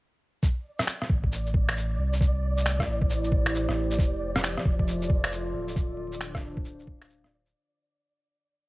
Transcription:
0.43 synth texture D5, kick, shaker
0.79 cross-stick, shaker
0.87 finger snap, shaker
1.02 cross-stick
1.09 sub bass A1, kick
1.24 kick
1.32 shaker
1.46 shaker
1.54 kick
1.69 finger snap
1.77 shaker
1.98 sub bass C2
2.13 shaker
2.21 ambient pad A3, kick, shaker
2.52 ambient pad C5
2.57 ambient pad E4, shaker
2.66 finger snap, shaker
2.79 kick, cross-stick
2.87 sub bass A1, ambient pad G4
3.02 kick
3.10 shaker
3.24 shaker
3.32 kick
3.46 finger snap
3.55 shaker
3.68 sub bass A1, cross-stick
3.91 shaker
3.98 sub bass F1, ambient pad F3, kick, shaker
4.36 ambient pad F4, cross-stick, shaker
4.44 finger snap, shaker
4.57 ambient pad E5, cross-stick
4.65 sub bass F1, kick
4.75 ambient pad A4
4.79 kick
4.88 shaker
5.02 shaker
5.10 kick
5.24 finger snap
5.32 shaker
5.54 sub bass D1
5.68 shaker
5.76 ambient pad D3, kick, shaker
5.93 ambient pad D4
6.07 ambient pad C5
6.12 shaker
6.21 finger snap, shaker
6.35 kick, cross-stick
6.43 sub bass D1
6.54 ambient pad F5, kick
6.65 shaker
6.79 shaker
6.87 kick
7.02 finger snap, shaker
7.10 shaker
7.23 sub bass D1, cross-stick
7.46 shaker

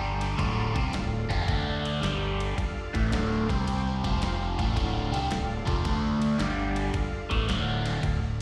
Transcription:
Already playing: fingered electric bass G1, overdriven electric guitar G2 D3 G3, tonewheel organ D4 G4 D5 G5
0.21 snare, ride
0.36 fingered electric bass D1, overdriven electric guitar D2 A2 D3, tonewheel organ F4 A4 D5 F5, kick, ride
0.74 fingered electric bass C2, overdriven electric guitar C3 G3 C4, kick, ride
0.92 fingered electric bass D1, overdriven electric guitar D2 A2, tonewheel organ F4 A4 D5 F5, snare, ride
1.29 fingered electric bass F1, overdriven electric guitar F2 C3 F3, kick, ride
1.47 fingered electric bass D2, overdriven electric guitar D3 A3 D4, kick, ride
1.85 ride
2.01 fingered electric bass G1, overdriven electric guitar G2 D3 G3, tonewheel organ D4 G4 D5 G5, snare, ride
2.40 ride
2.56 tonewheel organ F4 A4 D5 F5, muted overdriven electric guitar stroke, muted fingered electric bass stroke, kick, ride
2.94 fingered electric bass A1, overdriven electric guitar A2 E3 A3, kick, ride
3.11 fingered electric bass D1, overdriven electric guitar D2 A2 D3, tonewheel organ F4 A4 D5 F5, snare, ride
3.49 fingered electric bass C2, overdriven electric guitar C3 G3 C4, tonewheel organ C4 G4 C5 G5, kick, snare, ride
3.68 ride
4.04 fingered electric bass F1, overdriven electric guitar F2 C3 F3, tonewheel organ C4 F4 C5 F5, kick, ride
4.22 snare, ride
4.58 fingered electric bass A1, overdriven electric guitar A2 E3 A3, tonewheel organ F4 A4 D5 F5, kick, ride
4.75 fingered electric bass D1, overdriven electric guitar D2 A2 D3, kick, ride
5.12 fingered electric bass C2, overdriven electric guitar C3 G3 C4, ride
5.30 fingered electric bass D1, overdriven electric guitar D2 A2, tonewheel organ F4 A4 D5 F5, snare, ride
5.66 fingered electric bass F1, overdriven electric guitar F2 C3 F3, kick, ride
5.84 fingered electric bass D2, overdriven electric guitar D3 A3 D4, kick, ride
6.22 ride
6.37 fingered electric bass G1, overdriven electric guitar G2 D3 G3, tonewheel organ D4 G4 D5 G5, snare, ride
6.76 ride
6.93 tonewheel organ F4 A4 D5 F5, muted overdriven electric guitar stroke, muted fingered electric bass stroke, kick, ride
7.30 fingered electric bass A1, overdriven electric guitar A2 E3 A3, kick, ride
7.47 fingered electric bass D1, overdriven electric guitar D2 A2 D3, tonewheel organ F4 A4 D5 F5, snare, ride
7.86 snare, ride
8.02 fingered electric bass D1, overdriven electric guitar D2 A2, kick, ride

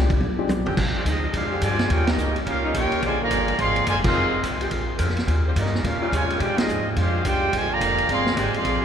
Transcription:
Already playing: upright bass C2
0.10 kick, ride
0.19 upright bass D2, high tom
0.38 grand piano F3 G#3 C4 D4 G4, muted upright bass stroke
0.48 upright bass C2, hi-hat pedal, high tom
0.57 upright bass A#1
0.65 upright bass G#1, saxophone section D3 G#3 C4 G4, floor tom
0.77 upright bass A#1, kick, crash
0.93 trombone section F3 G#3 D4, trumpet section C4 F4 G#4 D5
1.05 upright bass D2, trombone section F3 G#3 D#4, trumpet section C4 F4 G#4 D#5, kick, hi-hat pedal, ride
1.32 upright bass F2, trombone section G#3 D4 F4, trumpet section D4 G#4 C5 F5, kick, ride
1.50 saxophone section D3 G#3 C4 G4
1.61 upright bass G2, trombone section D3 F3 G#3, trumpet section F4 C5 D5 G#5, kick, hi-hat pedal, ride
1.79 snare, ride
1.89 upright bass D#2, saxophone section C#3 G3 C4 F4, trombone section A#3 C#4 G4, trumpet section F4 A#4 C#5 G5, kick, ride
2.06 trombone section G3 A#3 D#4, trumpet section C#4 G4 A#4 D#5, snare, ride
2.17 upright bass C#2, hi-hat pedal
2.36 ride
2.46 upright bass C2, trombone section A#3 C#4 F4, trumpet section C#4 G4 A#4 F5, kick, ride
2.63 saxophone section C#3 G3 C4 D#4
2.74 upright bass A#1, trombone section A#3 C#4 G4, trumpet section F4 A#4 C#5 G5, kick, hi-hat pedal, ride
2.91 muted upright bass stroke, ride
3.02 upright bass A#1, trombone section D3 F3 G#3, trumpet section F4 C5 D5 G#5, kick, ride
3.20 trombone section D3 F3 A#3, trumpet section G#4 D5 F5 A#5
3.31 upright bass G1, kick, hi-hat pedal, ride
3.48 ride
3.58 upright bass G#1, trombone section F3 G#3 C4, trumpet section G#4 D5 F5 C6, kick, ride
3.76 ride
3.86 upright bass F#1, trombone section D3 F3 G#3, trumpet section F4 C5 D5 G#5, kick, hi-hat pedal, ride
4.04 saxophone section D#3 G#3 C4 F4, trombone section D#3 G#3 C4, trumpet section G#4 D#5 F5 C6, kick, crash
4.14 upright bass F1
4.43 upright bass C2, kick, hi-hat pedal, ride
4.60 saxophone section D3 G#3 C4 G4, ride
4.71 upright bass A#1, kick, ride
4.98 upright bass F2, saxophone section D3 G#3 C4 A#4, kick, hi-hat pedal, ride
5.09 snare
5.17 snare, ride
5.26 upright bass D#2, saxophone section C#3 G3 C4 F4, kick, ride
5.46 trombone section C#3 G3 C4, trumpet section A#3 F4 G4 C5
5.56 upright bass G2, trombone section G3 A#3 D#4, trumpet section C#4 G4 A#4 D#5, kick, hi-hat pedal, ride
5.66 snare
5.75 snare
5.84 upright bass A#2, trombone section A#3 C#4 F4, trumpet section C#4 G4 A#4 F5, kick, ride
6.01 saxophone section C#3 G3 C4 F4
6.12 upright bass D#2, trombone section A#2 C#3 G#3, trumpet section F4 A#4 C#5 G#5, kick, hi-hat pedal, ride
6.29 muted upright bass stroke, ride
6.39 upright bass A#2, saxophone section D3 G#3 C4 G4, trombone section G#3 D4 G4, trumpet section F4 C5 D5 G5, kick, ride
6.57 trombone section F3 G#3 D#4, trumpet section C4 F4 G#4 D#5, muted upright bass stroke, snare, ride
6.68 upright bass G#2, hi-hat pedal
6.96 upright bass F2, trombone section G#3 D4 F4, trumpet section D4 G#4 C5 F5, kick, ride
7.24 upright bass C2, trombone section G#3 D4 G4, trumpet section F4 C5 D5 G5, kick, hi-hat pedal, ride
7.53 upright bass A#1, trombone section D3 F3 G#3, trumpet section F4 C5 D5 G#5, kick, ride
7.70 trombone section D3 F3 A#3, trumpet section G#4 D5 F5 A#5
7.80 upright bass F1, kick, hi-hat pedal, ride
7.98 ride
8.09 upright bass G1, trombone section F3 G#3 C4, trumpet section G#4 D5 F5 C6, kick, ride
8.26 snare
8.36 upright bass G#1, trombone section D3 F3 G#3, saxophone section D3 G#3 C4 G4, trumpet section F4 C5 D5 G#5, kick, hi-hat pedal, ride
8.53 trombone section F3 G#3 C4, trumpet section G#4 D5 F5 C6, muted upright bass stroke, ride
8.65 upright bass A#1, kick, ride

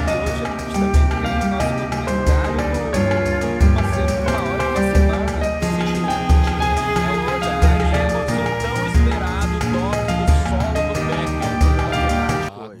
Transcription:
Already playing: nylon-string guitar F2 C3 F3 G#3 D4, flute D4
0.07 cavaquinho A#4 D5 G#5, grand piano D#5, pandeiro, maracas, surdo
0.26 nylon-string guitar C3 A#3 D#4 G4, flute G4, pandeiro, maracas, surdo
0.45 pandeiro, tamborim, maracas
0.59 nylon-string guitar A#3 D#4 G4, pandeiro, maracas, surdo
0.74 nylon-string guitar G3, grand piano G5, pandeiro, maracas
0.94 nylon-string guitar G2 C3, pandeiro, maracas, surdo
1.11 nylon-string guitar A#3 D#4 G4, pandeiro, tamborim, maracas
1.24 grand piano F5, pandeiro, surdo
1.41 nylon-string guitar G3, pandeiro, maracas, surdo
1.60 nylon-string guitar C3 A#3 D#4 G4, grand piano D#5, pandeiro, tamborim, maracas, surdo
1.77 pandeiro, maracas
1.92 nylon-string guitar A#3 D#4 G4, pandeiro, tamborim, maracas
2.07 nylon-string guitar G3, grand piano C5, pandeiro, maracas, surdo
2.26 nylon-string guitar G2 D3, flute D#4, pandeiro, maracas, surdo
2.44 nylon-string guitar A#3 D#4 G4, pandeiro, tamborim, maracas
2.58 grand piano D5, pandeiro, tamborim
2.74 nylon-string guitar F3 A#3 C#4, pandeiro, maracas, surdo
2.93 nylon-string guitar G2, flute F4, grand piano C#5, pandeiro, maracas, surdo
3.11 pandeiro, tamborim, maracas
3.26 pandeiro, maracas, surdo
3.41 nylon-string guitar C#3 F3 A#3 C#4, grand piano A#4, pandeiro, maracas
3.60 nylon-string guitar G2, flute G4, pandeiro, maracas, surdo
3.78 pandeiro, tamborim, maracas
3.92 nylon-string guitar F3 A#3 C#4, grand piano C#5, pandeiro, maracas
4.08 nylon-string guitar A#2, pandeiro, maracas, surdo
4.20 flute F#4
4.26 nylon-string guitar C3 G3 A#3 E4, flute G4, grand piano C5, pandeiro, tamborim, maracas, surdo
4.45 pandeiro, maracas
4.59 grand piano C5, pandeiro, tamborim, maracas
4.75 nylon-string guitar G3 A#3 E4, grand piano D5, pandeiro, maracas, surdo
4.95 nylon-string guitar G2 G3, pandeiro, maracas, surdo
5.13 pandeiro, tamborim, maracas
5.27 nylon-string guitar G3 A#3 E4, pandeiro, tamborim, maracas
5.41 grand piano D#5, pandeiro, maracas, surdo
5.60 nylon-string guitar F3 C4 D#4 G#4, flute G#4, pandeiro, maracas, surdo
5.81 pandeiro, tamborim, maracas
5.95 pandeiro, maracas, surdo
6.04 grand piano G#5
6.08 nylon-string guitar C3 C4 D#4 G#4, grand piano G5, pandeiro, maracas
6.28 nylon-string guitar C3 F3, pandeiro, maracas, surdo
6.47 pandeiro, tamborim, maracas
6.60 nylon-string guitar C4 D#4 G#4, grand piano G#5, pandeiro, maracas, surdo
6.77 nylon-string guitar C3, pandeiro, maracas, surdo
6.95 nylon-string guitar F3 C4 D#4 G#4, pandeiro, tamborim, maracas, surdo
7.14 pandeiro, maracas
7.28 pandeiro, tamborim
7.42 nylon-string guitar C3 C4 D#4 G#4, grand piano F5, pandeiro, maracas, surdo
7.62 nylon-string guitar C3 F3, pandeiro, maracas, surdo
7.80 pandeiro, tamborim, maracas
7.92 nylon-string guitar C4 D#4 G#4, grand piano D5, pandeiro, tamborim, maracas
8.09 pandeiro, maracas, surdo
8.28 nylon-string guitar A#2 F3 G#3 D4, flute A#4, pandeiro, maracas, surdo
8.46 pandeiro, tamborim, maracas
8.60 pandeiro, maracas, surdo
8.75 nylon-string guitar F3 G#3 D4, pandeiro, maracas
8.94 nylon-string guitar F2 A#2, flute G#4, pandeiro, maracas, surdo
9.11 pandeiro, tamborim, maracas
9.27 nylon-string guitar F3 G#3 D4, pandeiro, surdo
9.41 nylon-string guitar F3, pandeiro, maracas, surdo
9.61 nylon-string guitar A#2 F3 G#3 D4, pandeiro, tamborim, maracas, surdo
9.78 pandeiro, maracas
9.93 grand piano D#5, pandeiro, tamborim, maracas
10.08 nylon-string guitar F3 G#3 D4, grand piano F5, pandeiro, maracas, surdo
10.27 nylon-string guitar F2 D3, pandeiro, maracas, surdo
10.45 nylon-string guitar A#2, pandeiro, tamborim, maracas
10.60 nylon-string guitar C3 F3 G#3 D4, pandeiro, tamborim
10.75 nylon-string guitar D3, grand piano D#5, pandeiro, maracas, surdo
10.93 nylon-string guitar D#3 G3 A#3, cavaquinho D4 G4 D5 D#5, flute G4, pandeiro, maracas, surdo
11.12 cavaquinho G4 D5 D#5, pandeiro, tamborim, maracas
11.27 muted cavaquinho stroke, pandeiro, maracas, surdo
11.41 nylon-string guitar A#2 G3 A#3 D4, cavaquinho G4 D5 D#5, grand piano G5, pandeiro, maracas
11.61 nylon-string guitar A#2 D#3, cavaquinho D4 G4 D5 D#5, pandeiro, maracas, surdo
11.79 cavaquinho G4 D5 D#5, pandeiro, tamborim, maracas
11.92 nylon-string guitar G3 A#3 D4, cavaquinho D4 G4 D#5, grand piano F5, pandeiro, maracas
11.97 cavaquinho D5
12.09 nylon-string guitar A#2, cavaquinho G4 D5 D#5, pandeiro, maracas, surdo
12.28 nylon-string guitar D#3 G3 A#3, cavaquinho G4 D5 D#5, pandeiro, tamborim, maracas, surdo

